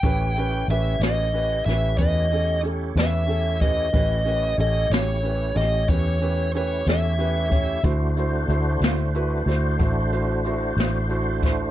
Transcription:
<<
  \new Staff \with { instrumentName = "Lead electric guitar" } { \time 12/8 \key a \mixolydian \tempo 4. = 61 g''4 e''8 dis''4 e''8 dis''4 r8 e''4 dis''8~ | dis''4 dis''8 cis''4 dis''8 cis''4 cis''8 e''4. | r1. | }
  \new Staff \with { instrumentName = "Grand piano" } { \time 12/8 \key a \mixolydian <cis' g' b'>8 <cis' g' b'>8 <cis' g' b'>8 <cis' g' b'>8 <cis' g' b'>8 <cis' g' b'>8 <cis' g' b'>8 <cis' g' a'>8 <cis' g' a'>8 <cis' g' b'>8 <cis' g' a'>8 <cis' g' b'>8 | <cis' g' b'>8 <cis' g' b'>8 <cis' g' a'>8 <cis' g' cis''>8 <cis' g' b'>8 <cis' g' cis''>8 <cis' g' b'>8 <cis' g' b'>8 <cis' g' b'>8 <cis' g' a'>8 <cis' g' b'>8 <cis' g' cis''>8 | <e' fis' c''>8 <e' fis' c''>8 <e' fis' c''>8 <e' fis' c''>8 <e' fis' b'>8 <e' fis' c''>8 <e' fis' c''>8 <e' fis' c''>8 <e' fis' c''>8 <e' fis' c''>8 <e' fis' c''>8 <e' fis' c''>8 | }
  \new Staff \with { instrumentName = "Tonewheel organ" } { \time 12/8 \key a \mixolydian <a e' g' cis''>1. | <a e' g' cis''>1. | <a d' fis' c''>1. | }
  \new Staff \with { instrumentName = "Fingered electric bass" } { \clef bass \time 12/8 \key a \mixolydian a,,4 a,,8 a,,4 a,,8 e,4. e,4. | a,,4 a,,8 a,,4 a,,8 e,4. e,4. | d,4 d,8 d,4 d,8 a,,4. a,,4. | }
  \new DrumStaff \with { instrumentName = "Drums" } \drummode { \time 12/8 <hh bd>8 hh8 hh8 <hh sn>8 hh8 <hh sn>8 <hh bd>8 hh8 hh8 <hh sn>8 hh8 <hh bd>8 | <hh bd>8 hh8 hh8 <hh sn>8 hh8 <hh sn>8 <hh bd>8 hh8 hh8 <hh sn>8 hh8 <hh bd>8 | <hh bd>8 hh8 hh8 <hh sn>8 hh8 <hh sn>8 <hh bd>8 hh8 hh8 <hh sn>8 hh8 <hh bd sn>8 | }
>>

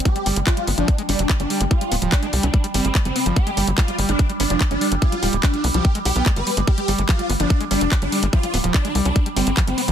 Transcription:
<<
  \new Staff \with { instrumentName = "Digital synth lead" } { \time 4/4 \tempo 4 = 145 g'8 r8 f'8 r16 d'8 r16 d'8 r16 d'8 r16 | f'8 r8 d'8 r16 d'8 r16 c'8 r16 c'8 r16 | g'8 r8 f'8 r16 d'8 r16 d'8 r16 d'8 r16 | f'8 r8 d'8 r16 g'8 r16 g'8 r16 b'8 r16 |
g'8 r8 f'8 r16 d'8 r16 d'8 r16 d'8 r16 | f'8 r8 d'8 r16 d'8 r16 c'8 r16 c'8 r16 | }
  \new Staff \with { instrumentName = "Acid bass" } { \clef bass \time 4/4 g16 g16 g16 aes16 g16 g16 b16 f16 g16 aes16 g16 f16 g16 g16 g16 aes16 | g16 g16 b16 f16 g16 aes16 g16 f16 g16 g16 g16 aes16 g16 g16 b16 f16 | g16 aes16 g16 f16 g16 g16 g16 aes16 g16 g16 b16 f16 g16 aes16 g16 f16 | g16 g16 g16 aes16 g16 g16 b16 f16 g16 aes16 g'16 b16 g16 g16 g16 aes16 |
g16 g16 g16 aes16 f16 g16 b16 f16 g16 aes16 g16 f16 g16 g16 g16 aes16 | f16 g16 b16 f16 g16 aes16 g16 f16 g16 g16 g16 aes16 f16 g16 b16 f16 | }
  \new Staff \with { instrumentName = "Synth drone" } { \clef bass \time 4/4 g1~ | g1~ | g1~ | g1~ |
g1~ | g1 | }
  \new Staff \with { instrumentName = "Analog synth bass" } { \clef bass \time 4/4 r8 g,,16 g,,16 r8 g,,16 g,,16 r8 g,,16 f,,16 r16 g,,16 r16 g,,16 | r8 d,,16 d,,16 r8 c,16 c,16 r8 g,,16 g,,16 r16 g,,16 r16 g,,16 | r8 g,,16 g,,16 r8 g,,16 g,,16 r8 g,,16 f,,16 r16 g,,16 r16 g,,16 | r8 d,,16 d,,16 r8 c,16 c,16 r8 b,,16 b,,16 r16 g,,16 r16 g,,16 |
r8 g,,16 g,,16 r8 g,,16 g,,16 r8 g,,16 f,,16 r16 g,,16 r16 g,,16 | r8 d,,16 d,,16 r8 c,16 c,16 r8 g,,16 g,,16 r16 g,,16 r16 g,,16 | }
  \new DrumStaff \with { instrumentName = "Drums" } \drummode { \time 4/4 <hh bd>16 hh16 hho16 hh16 <hc hh bd>16 hh16 hho16 hh16 <hh bd>16 hh16 hho16 hh16 <hc hh bd>16 hh16 hho16 hh16 | <hh bd>16 hh16 hho16 hh16 <hc hh bd>16 hh16 hho16 hh16 <hh bd>16 hh16 hho16 hh16 <hc hh bd>16 hh16 hho16 hh16 | <hh bd>16 hh16 hho16 hh16 <hc hh bd>16 hh16 hho16 hh16 <hh bd>16 hh16 hho16 hh16 <hc hh bd>16 hh16 hho16 hh16 | <hh bd>16 hh16 hho16 hh16 <hc hh bd>16 hh16 hho16 hh16 <hh bd>16 hh16 hho16 hh16 <hc hh bd>16 hh16 hho16 hh16 |
<hh bd>16 hh16 hho16 hh16 <hc hh bd>16 hh16 hho16 hh16 <hh bd>16 hh16 hho16 hh16 <hc hh bd>16 hh16 hho16 hh16 | <hh bd>16 hh16 hho16 hh16 <hc hh bd>16 hh16 hho16 hh16 <hh bd>16 hh16 hho16 hh16 <hc hh bd>16 hh16 hho16 hh16 | }
>>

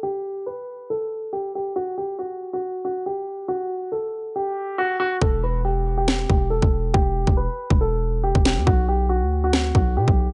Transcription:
<<
  \new Staff \with { instrumentName = "Grand piano" } { \time 4/4 \key e \minor \tempo 4 = 139 g'4 b'4 a'4 g'8 g'8 | fis'8 g'8 fis'8. fis'8. fis'8 g'4 | fis'4 a'4 g'4 fis'8 fis'8 | a'8 b'8 g'8. g'8. g'8 a'4 |
g'4 b'4 a'4 g'8 g'8 | fis'8 g'8 fis'8. fis'8. fis'8 g'4 | }
  \new Staff \with { instrumentName = "808-style bass" } { \clef bass \time 4/4 \key e \minor r1 | r1 | r1 | e,,2~ e,,8 e,,8. e,,8. |
e,,8. e,,8 r8 e,,4. e,,8 e,16 | b,,4~ b,,16 d,4~ d,16 b,,8 b,16 b,,8. | }
  \new DrumStaff \with { instrumentName = "Drums" } \drummode { \time 4/4 r4 r4 r4 r4 | r4 r4 r4 r4 | r4 r4 r4 r4 | bd4 r4 sn8 bd8 r16 bd8. |
bd8. bd16 r8. bd16 r4 r16 bd16 sn8 | bd4 r4 sn8 bd8 r16 bd8. | }
>>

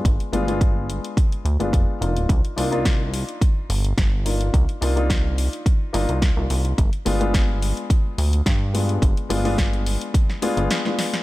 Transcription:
<<
  \new Staff \with { instrumentName = "Grand piano" } { \time 4/4 \key c \minor \tempo 4 = 107 <aes b d' f'>8 <aes b d' f'>16 <aes b d' f'>4.~ <aes b d' f'>16 r16 <aes b d' f'>8. <bes d' ees' f'>8~ | <bes d' ees' f'>8 <bes d' ees' f'>16 <bes d' ees' f'>2~ <bes d' ees' f'>8. <bes d' ees' f'>8~ | <bes d' ees' f'>8 <bes d' ees' f'>16 <bes d' ees' f'>4.~ <bes d' ees' f'>16 <bes d' ees' f'>8. <bes d' ees' f'>8. | r8 <aes b d' f'>16 <aes b d' f'>2~ <aes b d' f'>8. <aes b d' f'>8~ |
<aes b d' f'>8 <aes b d' f'>16 <aes b d' f'>4.~ <aes b d' f'>16 <aes b d' f'>8. <aes b d' f'>8. | }
  \new Staff \with { instrumentName = "Analog synth bass" } { \clef bass \time 4/4 \key c \minor g,,16 r16 g,,4~ g,,16 r8. d,16 g,,16 f,,16 r16 f,,16 d,,16 | c,16 r16 c,4~ c,16 r8. g,,8 g,,4 | c,16 r16 c,4~ c,16 r8. g,,16 c,8 c,16 c,8 | g,,16 r16 g,,4~ g,,16 r8. d,8 g,4 |
g,,16 r16 g,,4~ g,,16 r4 g,,16 r4 | }
  \new DrumStaff \with { instrumentName = "Drums" } \drummode { \time 4/4 <hh bd>16 hh16 hh16 hh16 <hh bd>8 hh16 hh16 <hh bd>16 hh16 hh16 hh16 <hh bd>8 hh16 hh16 | <hh bd>16 hh16 hho16 hh16 <hh bd sn>8 hho16 hh16 <hh bd>8 hho16 hh16 <hh bd sn>8 hho16 hh16 | <hh bd>16 hh16 hho16 hh16 <hh bd sn>8 hho16 hh16 <hh bd>8 hho16 hh16 <hh bd sn>8 hho16 hh16 | <hh bd>16 hh16 hho16 hh16 <hh bd sn>8 hho16 hh16 <hh bd>8 hho16 hh16 <hh bd sn>8 hho16 hh16 |
<hh bd>16 hh16 hho16 hho16 <hh bd sn>16 hh16 hho16 hh16 <hh bd>16 sn16 hho16 hh16 <hh sn>16 sn16 <hho sn>16 <hh sn>16 | }
>>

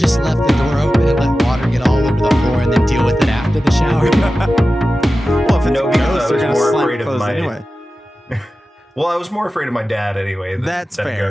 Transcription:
<<
  \new Staff \with { instrumentName = "Analog polysynth" } { \time 4/4 \key bes \minor \tempo 4 = 132 <des' f' bes'>8 r16 <des' f' bes'>8. r16 <des' f' bes'>4~ <des' f' bes'>16 r4 | <ees' aes' bes'>8 r16 <ees' aes' bes'>8. r16 <ees' aes' bes'>4~ <ees' aes' bes'>16 r4 | <des' f' bes'>8 r16 <des' f' bes'>8. r16 <des' f' bes'>4~ <des' f' bes'>16 r8 <ees' f' aes'>8~ | <ees' f' aes'>8 r16 <ees' f' aes'>8. r16 <ees' f' aes'>4~ <ees' f' aes'>16 r4 |
r1 | r1 | }
  \new Staff \with { instrumentName = "FM bass" } { \clef bass \time 4/4 \key bes \minor bes,,8 bes,,8 bes,,8 aes,,8 bes,,8 bes,,8 bes,,8 bes,,8 | aes,,8 aes,,8 aes,,8 ges,,8 aes,,8 aes,,8 aes,,8 aes,,8 | bes,,8 bes,,8 bes,,8 aes,,8 bes,,8 bes,,8 bes,,8 f,,8 | r1 |
r1 | r1 | }
  \new DrumStaff \with { instrumentName = "Drums" } \drummode { \time 4/4 bd4 <bd sn>4 bd4 <bd sn>4 | bd4 <bd sn>4 bd4 <bd sn>4 | bd4 <bd sn>4 bd4 <bd sn>4 | bd4 <bd sn>4 r4 r4 |
r4 r4 r4 r4 | r4 r4 r4 r4 | }
>>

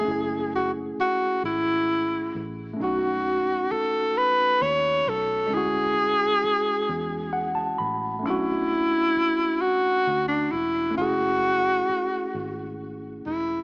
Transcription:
<<
  \new Staff \with { instrumentName = "Tenor saxophone" } { \time 6/8 \key fis \minor \tempo 4. = 44 gis'8 fis'8 fis'8 e'4 r8 | fis'4 a'8 b'8 cis''8 a'8 | gis'2~ gis'8 r8 | e'4. fis'8. d'16 e'8 |
fis'2 r8 e'8 | }
  \new Staff \with { instrumentName = "Tine electric piano" } { \time 6/8 \key fis \minor << { r2. | r2. | r2 fis''16 a''16 b''8 | r2. |
r2. | } \\ { <a cis' e' gis'>2. | <a cis' dis' fis'>2. | <gis cis' e' fis'>2. | <a cis' d' fis'>2. |
<a cis' e' gis'>2. | } >> }
  \new Staff \with { instrumentName = "Fingered electric bass" } { \clef bass \time 6/8 \key fis \minor fis,,4 r8 gis,,4 a,,8 | b,,4 r4 dis,8 b,,8 | d,4 r8 e,4 a,,8 | b,,4 r4 d,8 e,,8 |
fis,,4 r8 gis,,4 e,,8 | }
>>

